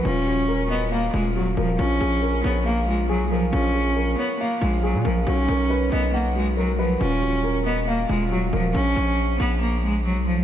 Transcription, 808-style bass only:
X:1
M:4/4
L:1/16
Q:1/4=138
K:Bbphr
V:1 name="808-style bass" clef=bass
E,,,8- E,,,2 E,,,4 E,,,2 | B,,,2 B,,,4 B,,,6- B,,, C,,3 | B,,,6 z4 B,,,3 B,, B,,,2 | =B,,,2 B,,,4 B,,,8- B,,,2 |
E,,,8- E,,,2 E,,,4 E,,,2 | B,,,2 B,,,4 B,,,6- B,,, C,,3 |]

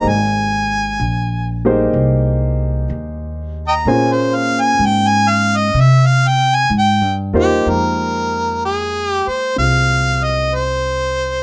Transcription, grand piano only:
X:1
M:4/4
L:1/8
Q:"Swing" 1/4=63
K:Ab
V:1 name="Grand piano"
z3 [B,EGAc]3 z2 | [B,DFAc] z6 [B,EFGBc] | [K:Fm] [A,B,Eg]4 [CFA]4 |]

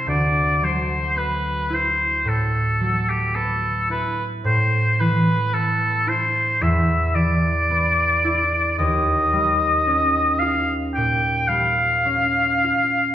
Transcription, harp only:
X:1
M:4/4
L:1/8
Q:1/4=55
K:Dmix
V:1 name="Harp"
[D,,E] F, B, E A,, F, B, E | A,, E, B, E E,, E, B, E | [K:Eb] E,, G, _D F B,, G, D F |]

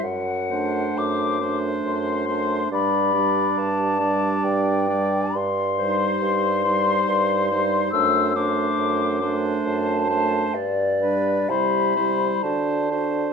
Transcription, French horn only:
X:1
M:3/4
L:1/8
Q:1/4=69
K:Dmix
V:1 name="French horn" clef=bass
z A,2 A,2 A, | G, G,2 G,2 G, | z G,2 G,2 G, | A, A,2 A,2 A, |
z G, G, G, D D |]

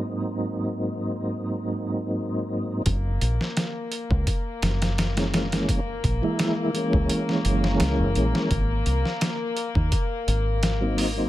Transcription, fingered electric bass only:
X:1
M:4/4
L:1/16
Q:"Swing 16ths" 1/4=85
K:Gbmix
V:1 name="Fingered electric bass" clef=bass
z16 | G,,,2 B,,, z4 D,, z2 G,,,6- | G,,,2 B,,, z4 D,, z2 G,,,2 D,, G,,, B,,, z | A,,,2 =C,, z4 E,, z2 A,,,6 |]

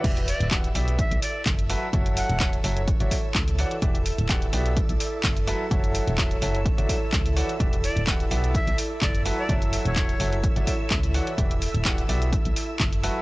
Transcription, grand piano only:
X:1
M:4/4
L:1/16
Q:"Swing 16ths" 1/4=127
K:Bm
V:1 name="Grand piano"
[E,FGde] z3 [E,FGdf] z [B,FGde]2 z6 [F,FABe] z | [F,FAce]4 [F,Fce] z [F,FAce] z2 [F,Fcde] z4 [E,Fcdf] z | [E,FGde] z3 [E,FGdf] z [B,FGde]2 z6 [F,FABe] z | [F,FAce]4 [F,FAce] z [F,FAce] z2 [F,Fcde] z4 [E,Fcdf] z |
[E,FGde] z3 [E,FGdf] z [B,FGde]2 z6 [F,FABe] z | [F,FAce]4 [F,FAce] z [F,FAce] z2 [F,Fcde] z4 [E,Fcdf] z | [E,FGde] z3 [E,FGdf] z [B,FGde]2 z6 [F,FABe] z |]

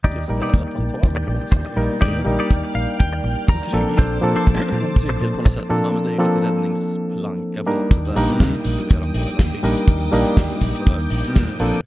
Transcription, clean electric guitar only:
X:1
M:4/4
L:1/16
Q:"Swing 16ths" 1/4=122
K:Bb
V:1 name="Clean electric guitar"
[EGd]2 z [EGd] z12 | [EGd]2 z [EGd] z2 f2 g4 b4 | [DAc]2 z [DAc] z12 | z16 |
z16 | z16 |]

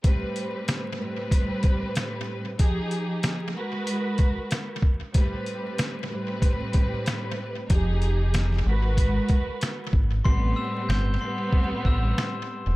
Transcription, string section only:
X:1
M:4/4
L:1/8
Q:"Swing 16ths" 1/4=94
K:Am
V:1 name="String section"
[A,,G,CB]3 [A,,G,CB]4- [A,,G,CB] | [F,_EG_A]3 [^G,^F^AB]4 z | [A,,G,CB]3 [A,,G,CB]4- [A,,G,CB] | [F,_EG_A]3 [^G,^F^AB]4 z |
[A,,G,B,C]3 [A,,G,B,C]4- [A,,G,B,C] |]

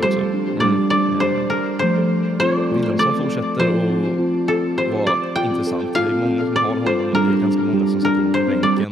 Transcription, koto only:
X:1
M:6/8
L:1/8
Q:3/8=68
K:F
V:1 name="Koto"
c2 d d c B | c2 d2 d2 | c3 A c d | g2 f2 d c |
B3 B c d |]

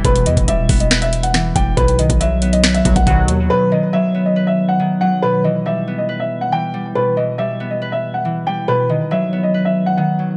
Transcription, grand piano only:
X:1
M:4/4
L:1/16
Q:1/4=139
K:Em
V:1 name="Grand piano"
B2 ^d2 e3 d2 e2 f3 g2 | B2 ^d2 e3 d2 e2 f f4 | B2 ^d2 e3 d2 e2 f3 f2 | B2 ^d2 e3 d2 e2 f g4 |
B2 ^d2 e3 d2 e2 f3 g2 | B2 ^d2 e3 d2 e2 f f4 |]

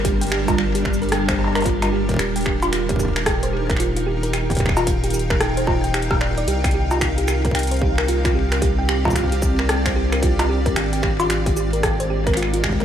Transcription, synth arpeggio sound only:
X:1
M:4/4
L:1/16
Q:"Swing 16ths" 1/4=112
K:Eb
V:1 name="Synth arpeggio sound"
G g G F F G G B g c G B F F G B | G g G F F G G B g c G B F F G B | G g G F F G G B g c F g G G d d | G g G F F G G B g c G B F F G B |
G g G F F G G B g c G B F F G B | G g G F F G G B g c G B F F G B |]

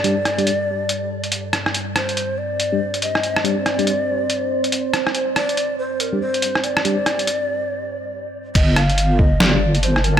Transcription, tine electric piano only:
X:1
M:4/4
L:1/16
Q:"Swing 16ths" 1/4=141
K:Cdor
V:1 name="Tine electric piano"
[G,DG] z2 [G,DG] z12 | z8 z [G,DG] z6 | [G,DG] z2 [G,DG] z12 | z8 z [G,DG] z6 |
[G,DG] z12 z3 | z8 z [G,DG] z6 |]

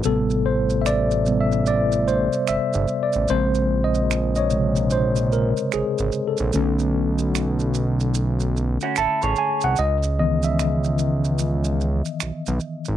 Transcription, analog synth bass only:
X:1
M:4/4
L:1/16
Q:"Swing 16ths" 1/4=74
K:A
V:1 name="Analog synth bass" clef=bass
A,,,8- A,,,3 z =G,,, G,,, z A,,, | ^A,,,8- A,,,3 z G,,, G,,, z A,,, | B,,,8- B,,,3 z A,,, A,,, z =C,, | C,,8- C,,3 z B,,, B,,, z G,,, |]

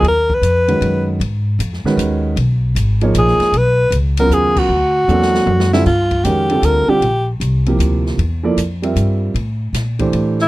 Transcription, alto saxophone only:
X:1
M:3/4
L:1/8
Q:"Swing" 1/4=155
K:G#dor
V:1 name="Alto saxophone"
A B4 z | z6 | z4 G2 | B2 z A G F- |
F4- F =E | [K:Gdor] F2 G2 B G- | G z4 z | z6 |
z4 z E |]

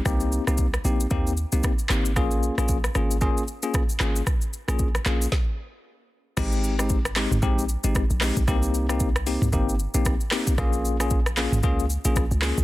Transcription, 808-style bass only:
X:1
M:4/4
L:1/16
Q:"Swing 16ths" 1/4=114
K:Bbdor
V:1 name="808-style bass" clef=bass
C,,3 C,,3 B,,,2 E,,3 C,, z2 A,,,2 | B,,,3 B,,,3 A,,,3 z4 z A,,,2 | z3 B,,,3 B,,,2 z8 | A,,,6- A,,, G,,, B,,,3 A,,,2 B,,,2 B,,, |
C,,6- C,, C,, G,,,3 B,,,2 z3 | B,,,6- B,,, A,,, D,,3 B,,,2 D,,2 A,,, |]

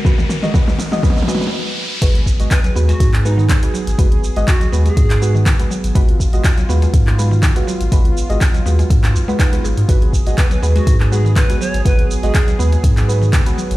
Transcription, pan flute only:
X:1
M:4/4
L:1/16
Q:"Swing 16ths" 1/4=122
K:G#dor
V:1 name="Pan flute"
z16 | z4 B B z F2 z D2 z4 | z4 F2 z G4 z4 z | z16 |
z16 | z4 B B z F2 z G2 B2 c2 | B2 z G4 z8 z |]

